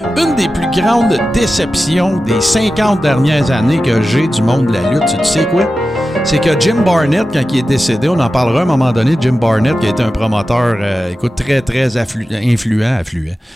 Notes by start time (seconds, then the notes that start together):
0.04 F2 G#4 F5
0.24 C3 G5
0.43 G#3 G#5
0.62 C4 G5
0.81 G#3 G#5
1.01 C3 F5
1.19 C#2 F4 C#5
1.39 G#2
1.57 C#3
1.73 F3
1.92 C#3
2.12 G#2
2.30 D#2 G4 A#4
2.49 A#2
2.66 D#3
2.84 G3
3.04 D#3
3.23 A#2
3.41 F2
3.59 C3
3.78 F3
3.96 G#3
4.14 F3
4.31 C3
4.50 A#2
4.66 F3
4.84 G#3 D#5
5.01 C#4 F5
5.19 G#3 D#5
5.38 F3 C#5
5.57 D#2 G4 C5
5.76 A#2 A#4
5.95 D#3 C5
6.15 G3 C#5
6.34 D#3 C5
6.55 A#2 A#4
6.77 F2 D#4 G#4
6.98 C3
7.21 G#3
7.44 C4
7.67 G#3
7.91 C3
8.15 F2
8.40 C3
8.65 G#3
8.91 C4
9.18 G#3
9.45 C3
9.59 F2
9.66 C3
9.71 G#3 F4
9.79 C4
9.86 D#4